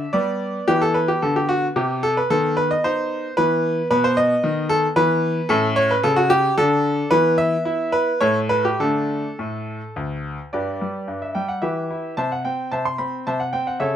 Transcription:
grand piano
Already playing: E5
0.13 G3 B3 D5
0.68 E3 B3 G4
0.82 A4
0.94 B4
1.08 G4
1.22 D3 A4
1.36 G4
1.49 F#4
1.76 C3 G4
2.03 A4
2.17 B4
2.30 D#3 B3 A4
2.57 B4
2.71 D#5
2.84 D#4 C5
3.37 E3 B3 B4
3.91 B2 B3 B4
4.04 C5
4.17 D#5
4.44 D#3
4.69 A4
4.96 E3 B3 B4
5.49 A2 C#4 A4
5.76 C#5
5.91 B4
6.03 C#3 A4
6.16 F#4
6.30 G4
6.58 D3 D4 A4
7.11 E3 B3 B4
7.38 E5
7.65 E4
7.92 B4
8.21 A2 A3 C#5
8.49 B4
8.65 G4
8.80 D3 A3 D4 A4
9.39 A2
9.96 D2
10.53 G2 G4 B4 D5
10.81 G3
11.08 G2
11.22 E5
11.35 G3 G5
11.48 F#5
11.62 E3 G4 B4 E5
11.91 E4
12.17 C3 C5 E5 A5
12.32 F#5
12.45 C4 G5
12.72 C3 C5 E5 A5
12.85 C6
12.98 C4 B5
13.27 C3 C5 E5 A5
13.40 F#5
13.53 C4 G5
13.67 F#5
13.80 C#3 A4 C#5 E5

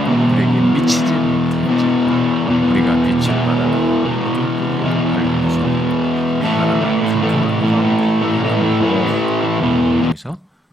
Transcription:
distorted electric guitar
Already playing: D4
0.08 E2 B2 E3
0.87 E2 B2 E3
1.67 E2 B2 E3
2.07 B2 E3
2.47 E2 B2 E3
3.26 E2 B2 E3
4.04 E2 B2 E3
4.84 E2 B2 E3
5.24 B2 E3
5.63 E2 B2 E3
6.42 A2 E3 A3
6.81 A2 E3 A3
7.01 E3 A3
7.21 A2 E3 A3
7.41 E3 A3
7.61 A2 E3 A3
7.80 E3 A3
8.21 E3 A3
8.41 A2 E3 A3
8.60 E3 A3
8.81 A2 E3 A3
9.40 E3 A3
9.60 E2 B2 E3
10.00 E2 B2 E3

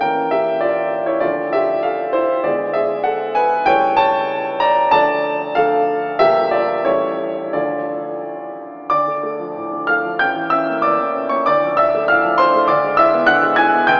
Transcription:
grand piano
0.01 A1 E3 A#3 C#4 A#4 G5
0.31 G4 E5
0.61 F4 D5
1.06 E4 C#5
1.20 D2 F3 A3 D4 F4 D5
1.53 G4 E5
1.83 A4 F5
2.13 E4 C5
2.44 D2 G#3 B3 E4 G#4 D5
2.73 G#4 E5
3.04 A4 F#5
3.35 B4 G#5
3.66 C#2 G3 A3 E4 C#5 G5
3.97 C#5 A5
4.60 D5 A#5
4.91 D2 F3 A3 D4 D5 A5
5.55 D2 F3 A3 D4 A4 F5
6.19 G1 F3 G3 A#3 G4 E5
6.51 F4 D5
6.84 A1 E3 G3 A3 E4 C#5
7.53 D2 D3 F3 A3 F4 D5
8.90 D2 D5 D6
9.07 D3
9.23 A3
9.40 F3
9.56 A2
9.73 D3
9.87 A3 F5 F6
10.05 F3
10.19 A1 G5 G6
10.36 E3
10.50 C#4 E5 E6
10.68 A#3
10.82 E2 D5 D6
10.99 E3
11.14 C#4
11.29 A#3 C#5 C#6
11.46 D2 D5 D6
11.64 F3
11.77 D4 E5 E6
11.94 A3
12.08 A2 F5 F6
12.24 F3
12.38 D4 C5 C6
12.54 A3
12.68 D2 D5 D6
12.84 G#3
12.97 E4 E5 E6
13.13 B3
13.27 D3 F#5 F#6
13.43 G#3
13.56 E4 G#5 G#6
13.73 B3
13.87 C#2 G5 G6

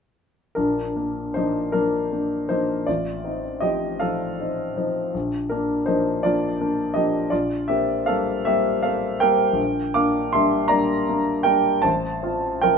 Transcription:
grand piano
0.55 A#1 D4 A#4
0.96 A#3 D4
1.34 F3 A#3 D4 D#4 C5
1.72 F3 A#3 D4 A#4
2.12 A#3 D4
2.49 F3 A#3 D4 D#4 C5
2.86 A1 F4 D5
3.24 C4 D#4
3.60 F3 C4 D#4 G4 D#5
4.00 F3 C4 D#4 A4 F5
4.40 C4 D#4
4.77 F3 C4 D#4
5.14 A#1
5.50 A#3 D4 A#4
5.86 F3 A#3 D4 D#4 C5
6.23 F3 A#3 D4 F4 D5
6.61 A#3 D4
6.94 F3 A#3 D4 G4 D#5
7.30 A#1 F4 D5
7.68 A#3 C4 G4 E5
8.06 G3 A#3 C4 A4 F5
8.45 G3 A#3 C4 G4 E5
8.83 A#3 C4 A4 F5
9.20 G3 A#3 C4 A#4 G5
9.53 A#1
9.94 A#3 D4 F5 D6
10.33 G3 A#3 D4 E5 C6
10.68 G3 A#3 D4 D5 A#5
11.09 A#3 D4
11.43 G3 A#3 D4 A#4 G5
11.82 A1 C5 A5
12.23 C4 F4
12.61 F3 C4 F4 A#4 G5

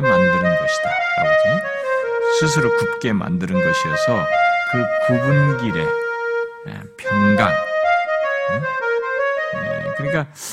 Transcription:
accordion
0.03 C5
0.44 D#5
0.65 D#5
0.85 F5
0.90 F#5
0.99 F5
1.24 D#5
1.64 C#5
1.83 C5
2.03 A#4
2.20 A#4
3.54 C5
3.93 D#5
4.14 D#5
4.32 F5
4.72 D#5
4.89 D#5
4.99 D#5
5.11 C#5
5.29 C5
5.48 A#4
5.68 A#4
7.05 C5
7.38 F5
7.45 D#5
7.65 D#5
7.84 F5
8.07 D#5
8.23 C#5
8.62 C5
8.81 A#4
9.01 C5
9.17 C#5
9.37 D#5
9.53 C#5
9.62 D#5
9.70 C#5
9.78 D#5
9.85 C#5
9.93 D#5
10.05 C#5

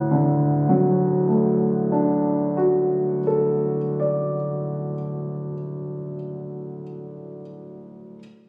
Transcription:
grand piano
Already playing: D2 A2 F#5
0.11 D3
0.69 F#3
1.28 A3
1.92 D4
2.57 F#4
3.27 A4
4.00 D5

